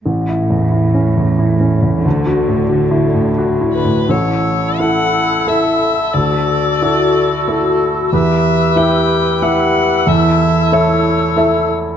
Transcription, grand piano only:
\new Staff \with { instrumentName = "Grand piano" } { \time 3/4 \key a \mixolydian \tempo 4 = 91 \tuplet 3/2 { a,,8 e'8 e,8 e'8 cis'8 e,8 e'8 cis'8 e,8 } | \tuplet 3/2 { d,8 fis'8 a,8 fis'8 e'8 a,8 fis'8 e'8 a,8 } | a,,4 <e' a'>4 <e' a'>4 | d,4 <e' fis' a'>4 <e' fis' a'>4 |
e,4 <e' g' e''>4 <e' g' e''>4 | e,4 <e' a' e''>4 <e' a' e''>4 | }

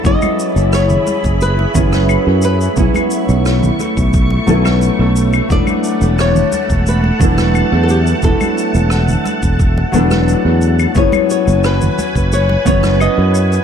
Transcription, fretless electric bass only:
\new Staff \with { instrumentName = "Fretless electric bass" } { \clef bass \time 4/4 \key fis \phrygian \tempo 4 = 88 fis,,16 r8 fis,,8 r8 fis,,8 r16 fis,,8 r16 fis,8 r16 | b,,16 r8 b,,8 r8 b,,8 r16 b,,8 r16 b,,8 r16 | e,,16 r8 e,,8 r8 e,,8 r16 e,,8 r16 e,8 r16 | e,,16 r8 e,,8 r8 e,,8 r16 e,,8 r16 e,8 r16 |
fis,,16 r8 fis,,8 r8 fis,,8 r16 fis,,8 r16 fis,8 r16 | }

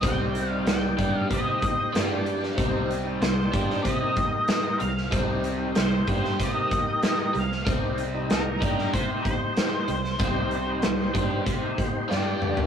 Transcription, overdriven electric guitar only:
\new Staff \with { instrumentName = "Overdriven electric guitar" } { \time 4/4 \key c \minor \tempo 4 = 94 <c g c'>4 <c g>8 <g d' g'>8 <c' g' c''>8 r8 <g d' g'>4 | <c g c'>4 <c g>8 <g d' g'>8 <c' g' c''>8 r4 <c g>8 | <c g c'>4 <c g>8 <g d' g'>8 <c' g' c''>8 r4 <c g>8 | <c g c'>4 <c g>8 <g d' g'>8 <c' g' c''>8 r4 <c g>8 |
<c g c'>4 <c g>8 <g d' g'>8 <c' g' c''>8 r8 <g d' g'>4 | }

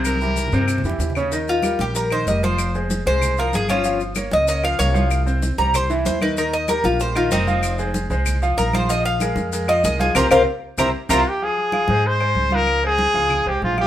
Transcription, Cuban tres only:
\new Staff \with { instrumentName = "Cuban tres" } { \time 4/4 \key f \minor \tempo 4 = 190 << { r1 | r8 f'4 g'8 bes'8 c''8 ees''8 c''8~ | c''8 r4 c''4 bes'8 aes'8 f'8~ | f'8 r4 ees''8 ees''8 f''8 f''4~ |
f''4 r8 bes''8 c''8 r8 c''8 b'8 | bes'8 ees''8 bes'8 f'8 c''8 f'8 ees'4~ | ees'4 r2 bes'8 c''8 | ees''8 f''2 ees''8 ees''8 aes'8 |
<bes' c'' f''>8 <bes' c'' f''>8 r4 <bes' c'' e''>8 r8 <bes' c'' e''>8 r8 | r1 | r1 | } \\ { r1 | r1 | r2. r8 des'8~ | des'8 r2 r8 des''4 |
r1 | r2. c'4~ | c'4 r2. | r1 |
r1 | r1 | r1 | } >> }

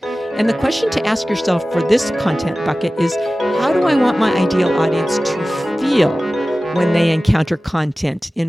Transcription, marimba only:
\new Staff \with { instrumentName = "Marimba" } { \time 3/4 \key e \major \tempo 4 = 107 gis'16 e''16 cis'16 cis''16 e'16 r16 gis'16 r8. gis'16 cis''16 | gis'16 e''16 cis'16 cis''16 e'16 r16 gis'16 r8. gis'16 cis''16 | fis'16 cis''16 cis'16 b'16 dis'16 r16 fis'16 cis'16 fis'16 gis'16 fis'16 b'16 | fis'16 cis''16 cis'16 b'16 dis'16 r16 fis'16 cis'16 fis'16 gis'16 fis'16 b'16 |
gis'8 r2 r8 | }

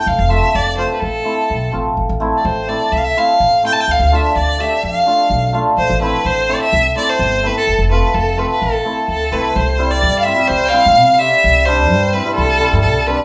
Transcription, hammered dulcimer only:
\new Staff \with { instrumentName = "Hammered dulcimer" } { \time 4/4 \key c \major \tempo 4 = 127 r8 <a c' f'>16 r8. <a c' f'>16 r8. <a c' e'>16 r8. <a c' f'>16 r16 | r8 <a c' e'>16 r8. <a c' e'>16 r8. <a c' e'>16 r8. <a c' e'>16 r16 | r8 <a d' f'>16 r8. <a d' g'>16 r8. <a d' f'>16 r8. <a d' f'>16 r16 | r8 <a c' e'>16 r8. <a c' e'>16 r8. <a c' e'>16 r8. <a c' e'>16 r16 |
r8 <a c' f'>16 r8. <a c' f'>16 r8. <a c' e'>16 r8. <a c' e'>16 r16 | r8 <g c' e'>16 r8. <c' e'>16 <g c' g'>16 r8 <g c' e'>16 r8. <g c' g'>16 r16 | r8 <g c' d'>16 r8. <c' e'>16 <g c' e'>16 r8 <g c' e'>16 r8. <g c' d'>16 r16 | }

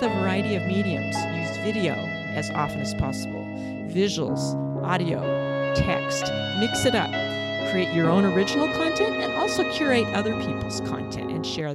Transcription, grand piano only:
\new Staff \with { instrumentName = "Grand piano" } { \time 4/4 \key cis \minor \tempo 4 = 62 << { <a' a''>4 <gis' gis''>2~ <gis' gis''>8 r8 | r1 | r1 | } \\ { <gis,, gis,>16 e16 gis16 cis'16 e'16 cis'16 gis16 e16 gis,16 dis16 gis16 bis16 dis'16 bis16 gis16 dis16 | cis,8 <cis' e' gis'>8 <cis' e' gis'>8 <cis' e' gis'>8 gis,8 <cis' e' gis'>8 <cis' e' gis'>8 <cis' e' gis'>8 | <dis,, dis,>8 <bis fis' gis'>8 <bis fis' gis'>8 <bis fis' gis'>8 gis,8 <bis fis' gis'>8 <bis fis' gis'>8 <bis fis' gis'>8 | } >> }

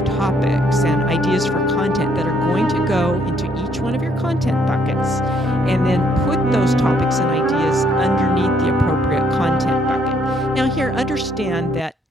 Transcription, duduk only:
\new Staff \with { instrumentName = "Duduk" } { \time 4/4 \key aes \lydian \tempo 4 = 61 d'2 ees'4. r8 | r8 c'8 c'8 b8 c'8 b8 c'8 d'8 | c'8 b8 c'2~ c'8 r8 | }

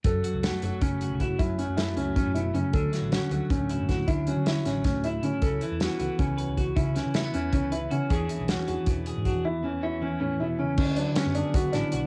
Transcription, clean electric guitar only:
\new Staff \with { instrumentName = "Clean electric guitar" } { \clef bass \time 7/8 \key fis \minor \tempo 4 = 157 << { r4 a4. fis'8 e'8 | r4 a2~ a8~ | a4 cis'4. e'8 e'8 | r4 cis'4. e'8 e'8 |
r4 b4. b'8 fis'8 | r4 a16 b4~ b16 b'8 fis'8 | <e cis' d' gis'>4 cis'4. gis'8 d'8 | r4 cis'2~ cis'8 |
r4 b8 gis'8 b8 e'8 fis'8 | } \\ { fis,8 fis4 fis8 cis4. | fis,8 fis4 fis8 a,8 b,8 cis8 | d8 fis4 fis8 a,4. | d8 fis4 fis8 a,4. |
cis8 e4 e8 cis4. | cis8 e4 e8 cis4. | e,8 e4 e8 b,4. | e,8 e4 e8 a,8 b,8 cis8 |
d8 fis2. | } >> }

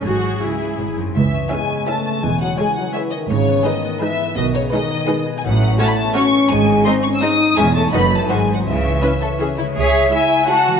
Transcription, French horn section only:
\new Staff \with { instrumentName = "French horn section" } { \clef bass \time 3/4 \key cis \minor \tempo 4 = 168 r2. | e4 gis4 a4 | gis8 fis8 gis8 fis8 e8 dis8 | cis4 dis4 e4 |
dis8 cis8 dis4. r8 | fis4 a4 cis'4 | gis4 bis8 cis'8 dis'4 | gis8 a8 \tuplet 3/2 { b4 a8 gis4 fis8 } |
e2~ e8 r8 | r2. | }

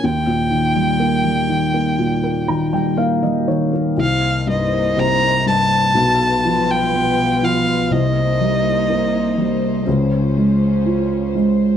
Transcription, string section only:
\new Staff \with { instrumentName = "String section" } { \time 4/4 \key c \phrygian \tempo 4 = 61 << { r1 | c''2 <b, b'>2 | c''1 | } \\ { r1 | <bes ees'>2 <g f'>2 | <bes ees'>2 <f des'>2 | } >> }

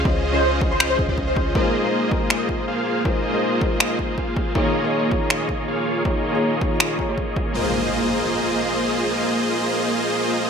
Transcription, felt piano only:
\new Staff \with { instrumentName = "Felt piano" } { \time 4/4 \key aes \major \tempo 4 = 160 <des des' f' c'' ees''>8. <des des' f' c'' ees''>8. <des des' f' c'' ees''>16 r8. <des des' f' c'' ees''>4. | <aes ees' f' bes' c''>8. <aes ees' f' bes' c''>8. <aes ees' f' bes' c''>16 r2 r16 | <aes ees' f' bes' c''>8. <aes ees' f' bes' c''>8. <aes ees' f' bes' c''>16 r2 r16 | <ees ees' f' aes' des''>8. <ees ees' f' aes' des''>8. <ees ees' f' aes' des''>16 r2 r16 |
<ees ees' f' aes' des''>8. <ees ees' f' aes' des''>8. <ees ees' f' aes' des''>16 r8. <ees ees' f' aes' des''>4. | <aes ees' f' bes' c''>1~ | <aes ees' f' bes' c''>1 | }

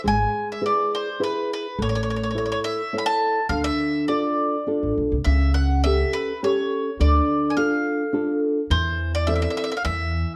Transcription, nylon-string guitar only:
\new Staff \with { instrumentName = "Nylon-string guitar" } { \time 3/4 \key d \dorian \tempo 4 = 104 gis4 <e' gis' b'>4 <e' gis' b'>4 | a4 <e' a' cis''>4 <e' a' cis''>4 | d4 <d' f' a'>4 <d' f' a'>4 | cis4 <cis' g' a'>4 <cis' g' a'>4 |
d4 <d' f' a'>4 <d' f' a'>4 | e4 <c' e' a'>4 e4 | }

